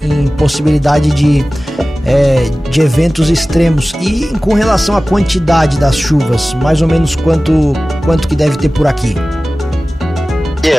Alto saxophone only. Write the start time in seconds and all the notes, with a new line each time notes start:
4.64 E4
5.07 F#4
5.48 F#4
5.64 F#4
5.77 A4
6.21 A4
6.33 F#4
6.90 F#4
7.34 A4
7.75 F#4
8.03 A4
8.47 A4
8.88 F#4
9.16 E4
9.60 F#4
10.01 F#4
10.17 F#4
10.30 G#4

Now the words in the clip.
em possibilidade de, é, de eventos extremos. E com relação à quantidade das chuvas, mais ou menos quanto, quanto que deve ter por aqui? É,